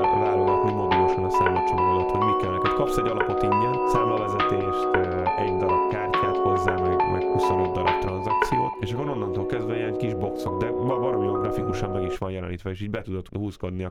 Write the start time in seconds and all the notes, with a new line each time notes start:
Already playing: C#3 F#3 G#3 A3 F#4
0.04 F#1 A5, kick, closed hi-hat
0.26 closed hi-hat
0.47 B5, closed hi-hat
0.69 F#1, kick, closed hi-hat
0.91 A5, snare, closed hi-hat
1.12 F#1, kick, closed hi-hat
1.34 B5, closed hi-hat
1.46 cross-stick
1.56 C#2 A5, kick, closed hi-hat
1.78 B1 B2 D#3 D#4 B5, kick, closed hi-hat
2.00 closed hi-hat
2.21 C#6, closed hi-hat
2.43 B1, kick, closed hi-hat
2.65 D#6, snare, closed hi-hat
2.76 D#2
2.87 closed hi-hat
2.92 B1
3.08 B1, kick, closed hi-hat
3.20 cross-stick
3.30 D#2, closed hi-hat
3.38 B1, closed hi-hat
3.45 closed hi-hat
3.52 B1 B5, kick, closed hi-hat
3.74 closed hi-hat
3.95 C#6, closed hi-hat
4.17 B1, kick, closed hi-hat
4.39 B2 D#6, snare, closed hi-hat
4.60 B1, kick, closed hi-hat
4.82 closed hi-hat
4.94 cross-stick
5.04 B1, kick, closed hi-hat
5.11 closed hi-hat
5.19 closed hi-hat
5.26 F#1 C#3 F#3 G#3 A3 F#4 A5, kick, closed hi-hat
5.48 closed hi-hat
5.69 B5, closed hi-hat
5.91 F#1, kick, closed hi-hat
6.13 C#6, snare, closed hi-hat
6.35 closed hi-hat
6.56 F#1, kick, closed hi-hat
6.68 cross-stick
6.78 closed hi-hat
6.85 closed hi-hat
6.92 closed hi-hat
7.00 F#1 A5, kick, closed hi-hat
7.21 closed hi-hat
7.43 B5, closed hi-hat
7.65 F#1, kick, closed hi-hat
7.87 A5, snare, closed hi-hat
8.08 F#1, kick, closed hi-hat
8.30 B5, closed hi-hat
8.42 cross-stick
8.52 C#2 A5, kick, closed hi-hat
8.73 B2 D#3 F#3 D#4 F#4 B5
9.17 C#6
9.60 D#6
10.48 B5
10.91 C#6
11.35 D#6